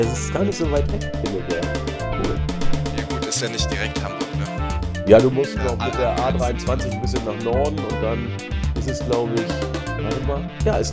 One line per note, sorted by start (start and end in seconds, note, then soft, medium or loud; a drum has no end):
0.00 0.33 D2 medium
0.00 0.75 G3 medium
0.00 10.91 D4 medium
0.00 0.73 F4 medium
0.00 0.15 F4 loud
0.00 10.91 A4 medium
0.00 0.15 A4 medium
0.00 0.75 B4 medium
0.00 0.15 B4 loud
0.00 snare soft
0.00 closed hi-hat medium
0.15 0.39 G3 medium
0.40 0.48 G2 loud
0.40 0.47 G3 medium
0.52 0.60 B3 loud
0.52 closed hi-hat medium
0.64 0.75 G3 loud
0.64 kick loud
0.76 1.06 D2 loud
0.76 0.81 D3 medium
0.76 4.66 C5 medium
0.76 2.72 E5 medium
0.76 4.66 F5 medium
0.76 kick loud
0.76 closed hi-hat medium
0.89 snare medium
1.01 1.20 D5 medium
1.01 closed hi-hat medium
1.14 1.21 D2 medium
1.14 snare soft
1.26 snare loud
1.26 closed hi-hat medium
1.38 1.50 C3 medium
1.50 1.58 F3 loud
1.50 1.59 C5 medium
1.50 snare loud
1.50 closed hi-hat medium
1.63 1.92 D2 medium
1.63 1.75 E4 medium
1.63 1.75 F4 medium
1.63 1.71 C5 medium
1.63 1.75 C5 loud
1.63 snare loud
1.63 closed hi-hat medium
1.75 1.83 G4 medium
1.75 snare loud
1.75 closed hi-hat medium
1.87 1.99 D4 loud
1.87 1.95 G4 medium
1.87 snare loud
1.87 closed hi-hat medium
2.00 2.29 A1 medium
2.00 2.12 E4 loud
2.00 2.12 F4 medium
2.00 2.12 C5 loud
2.00 closed hi-hat medium
2.12 2.35 D3 medium
2.12 2.20 A4 medium
2.24 2.32 A4 medium
2.24 snare loud
2.24 closed hi-hat medium
2.37 2.44 D2 medium
2.37 2.44 D3 medium
2.37 kick loud
2.49 2.57 F3 loud
2.49 snare loud
2.49 closed hi-hat medium
2.61 2.72 D3 loud
2.61 snare loud
2.61 closed hi-hat medium
2.73 3.03 D2 loud
2.73 2.78 D3 medium
2.73 4.68 D5 medium
2.73 snare loud
2.73 closed hi-hat medium
2.86 snare loud
2.86 closed hi-hat medium
2.98 snare loud
2.98 closed hi-hat medium
3.10 3.18 D2 medium
3.10 3.18 A4 medium
3.10 snare loud
3.10 closed hi-hat medium
3.22 3.31 A4 medium
3.22 snare loud
3.22 closed hi-hat medium
3.36 3.47 C3 medium
3.47 3.55 F3 medium
3.47 closed hi-hat medium
3.59 3.89 D2 medium
3.59 3.71 E4 medium
3.59 3.71 F4 medium
3.59 3.71 C5 loud
3.59 kick medium
3.72 snare loud
3.72 closed hi-hat medium
3.84 3.96 D4 loud
3.84 snare soft
3.96 4.04 D2 medium
3.96 snare loud
3.96 closed hi-hat medium
4.09 4.32 D3 medium
4.09 4.21 E4 medium
4.09 4.21 F4 medium
4.09 4.21 D5 medium
4.21 snare loud
4.21 closed hi-hat medium
4.33 4.41 D2 loud
4.33 4.41 D3 medium
4.33 snare medium
4.45 4.53 F3 loud
4.45 4.56 E4 medium
4.45 4.56 F4 medium
4.45 4.56 C5 loud
4.45 closed hi-hat medium
4.58 4.69 D3 loud
4.58 4.77 D4 medium
4.58 4.77 G4 medium
4.58 4.77 A4 loud
4.58 kick medium
4.70 5.00 F2 medium
4.70 4.75 F3 medium
4.70 8.60 F4 medium
4.70 kick loud
4.70 closed hi-hat medium
4.83 snare medium
4.95 5.13 D5 medium
4.95 closed hi-hat medium
5.07 5.15 F2 medium
5.07 snare soft
5.19 snare loud
5.19 closed hi-hat medium
5.32 5.43 E3 medium
5.44 5.52 A3 loud
5.44 5.52 C5 medium
5.44 closed hi-hat medium
5.56 5.86 F2 medium
5.56 5.68 D4 medium
5.56 5.68 G4 medium
5.56 5.68 A4 loud
5.56 5.64 C5 medium
5.56 kick medium
5.68 closed hi-hat medium
5.81 5.92 F4 loud
5.93 6.23 C2 medium
5.93 6.05 D4 loud
5.93 6.05 G4 medium
5.93 6.05 A4 loud
5.93 closed hi-hat medium
6.06 6.29 F3 medium
6.18 snare loud
6.18 closed hi-hat medium
6.30 6.38 F2 loud
6.30 6.38 F3 medium
6.30 kick loud
6.42 6.50 A3 loud
6.42 kick loud
6.42 closed hi-hat medium
6.55 6.66 F3 loud
6.67 6.96 G2 loud
6.67 6.72 G3 medium
6.67 8.62 G3 medium
6.67 8.62 B4 medium
6.67 kick loud
6.67 closed hi-hat medium
6.79 6.89 D5 loud
6.79 snare medium
6.91 7.41 G5 medium
6.91 closed hi-hat medium
7.04 7.12 G2 medium
7.04 kick loud
7.16 snare loud
7.16 closed hi-hat medium
7.29 7.40 F3 medium
7.40 7.48 B3 medium
7.40 closed hi-hat medium
7.53 7.83 G2 medium
7.53 7.65 F4 medium
7.53 7.65 A4 medium
7.53 7.65 B4 loud
7.53 kick medium
7.65 closed hi-hat medium
7.78 7.89 G4 loud
7.78 snare medium
7.90 8.20 D2 medium
7.90 8.02 F4 loud
7.90 8.02 A4 medium
7.90 8.02 B4 loud
7.90 snare soft
7.90 closed hi-hat medium
8.02 8.26 G3 medium
8.27 8.34 G2 loud
8.27 8.34 G3 medium
8.39 8.47 B3 loud
8.39 closed hi-hat medium
8.51 8.62 G3 loud
8.51 kick loud
8.63 8.93 D2 loud
8.63 8.68 D3 medium
8.63 10.91 C5 medium
8.63 10.91 E5 medium
8.63 10.91 F5 medium
8.63 kick loud
8.63 closed hi-hat medium
8.76 snare medium
8.88 9.06 D5 medium
8.88 closed hi-hat medium
9.00 9.08 D2 medium
9.00 snare soft
9.13 snare loud
9.13 closed hi-hat medium
9.25 9.36 C3 medium
9.37 9.45 F3 loud
9.37 9.45 C5 medium
9.37 snare loud
9.37 closed hi-hat medium
9.49 9.79 D2 medium
9.49 9.61 E4 loud
9.49 9.61 F4 medium
9.49 9.61 C5 loud
9.49 9.58 C5 medium
9.49 snare loud
9.49 closed hi-hat medium
9.62 9.70 G4 medium
9.62 snare loud
9.62 closed hi-hat medium
9.74 9.86 D4 loud
9.74 9.82 G4 medium
9.74 snare loud
9.74 closed hi-hat medium
9.86 10.16 A1 medium
9.86 9.98 E4 loud
9.86 9.98 F4 medium
9.86 9.98 C5 loud
9.86 closed hi-hat medium
9.98 10.22 D3 medium
9.98 10.07 A4 medium
10.11 10.19 A4 medium
10.11 snare loud
10.11 closed hi-hat medium
10.23 10.31 D2 medium
10.23 10.31 D3 medium
10.23 kick loud
10.36 10.43 F3 loud
10.48 10.59 D3 loud
10.60 10.90 D2 loud
10.60 10.65 D3 medium
10.60 kick loud
10.60 closed hi-hat medium
10.73 snare medium
10.85 closed hi-hat medium